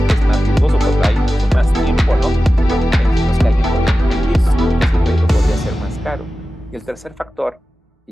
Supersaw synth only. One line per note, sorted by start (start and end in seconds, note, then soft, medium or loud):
0.00 0.19 B3 medium
0.00 0.19 D4 medium
0.00 0.19 A4 medium
0.21 0.66 B3 loud
0.21 0.66 D4 medium
0.21 0.66 G4 loud
0.69 0.78 B3 medium
0.69 0.78 D4 medium
0.69 0.78 A4 medium
0.81 1.13 B3 medium
0.81 1.13 D4 medium
0.81 1.13 A4 loud
1.16 1.32 B3 medium
1.16 1.32 D4 medium
1.16 1.32 A4 loud
1.51 1.72 B3 medium
1.51 1.72 E4 medium
1.51 1.72 G4 loud
1.75 2.08 B3 medium
1.75 2.08 E4 medium
1.75 2.08 A4 loud
2.10 2.55 B3 medium
2.10 2.55 E4 medium
2.10 2.55 G4 loud
2.58 2.67 B3 medium
2.58 2.67 E4 medium
2.58 2.67 A4 medium
2.70 3.02 B3 medium
2.70 3.02 E4 medium
2.70 3.02 A4 loud
3.05 3.21 B3 medium
3.05 3.21 E4 medium
3.05 3.21 A4 loud
3.40 3.61 B3 medium
3.40 3.61 E4 medium
3.40 3.61 G4 loud
3.64 3.97 B3 medium
3.64 3.97 E4 medium
3.64 3.97 A4 loud
4.00 4.44 B3 loud
4.00 4.44 E4 medium
4.00 4.44 G4 loud
4.47 4.56 B3 medium
4.47 4.56 E4 medium
4.47 4.56 A4 medium
4.58 4.91 B3 medium
4.58 4.91 E4 medium
4.58 4.91 A4 medium
4.94 5.10 B3 medium
4.94 5.10 E4 medium
4.94 5.10 A4 loud
5.29 5.47 D4 medium
5.29 5.47 F#4 medium
5.29 5.47 A4 medium